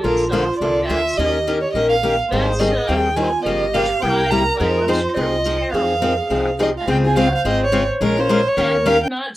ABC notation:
X:1
M:4/4
L:1/8
Q:"Swing" 1/4=211
K:Fm
V:1 name="Violin"
B2 c2 =d2 =e2 | e2 z d e f2 z | c2 e2 g2 a2 | e2 f2 g2 b2 |
B2 c2 e4 | f6 e f | g a f f e d2 z | B c2 d3 f g |]
V:2 name="Clarinet"
F8 | G4- G z3 | A6 F2 | G4 B4 |
F8 | A2 B A3 G F | c8 | d4 B4 |]
V:3 name="Steel-string acoustic guitar"
[=D,F,B,=D=A] z [D,F,B,DA] z [D,F,B,DA] z [D,F,B,DA] z | [E,B,DGB] z [E,B,DGB] z [E,B,DGB] z [E,B,DGB] z | [E,G,CEA] z [E,G,CEA] z [E,G,CEA] z [E,G,CEA] z | [D,F,B,FG] z [D,F,B,FG] z [C,G,B,=EG] z [C,G,B,EG] z |
[F,CEA] z [F,CEA] z [F,CEA] z [F,CEA] z | [F,CEA] z [F,CEA] z [F,CEA] z [F,CEA] z | [D,A,CFA] [CFA] [D,A,CFA] z [D,A,CFA] z [D,A,CFA] z | [F,A,DFB] [DFB] [F,A,DFB] z [E,B,DGB] z [E,B,DGB] z |]
V:4 name="Upright bass" clef=bass
B,,,4 C,,2 =D,,2 | E,,4 B,,,4 | A,,,4 E,,4 | G,,,4 C,,4 |
F,,4 C,,4 | F,,4 C,,4 | D,,4 A,,,4 | B,,,4 E,,4 |]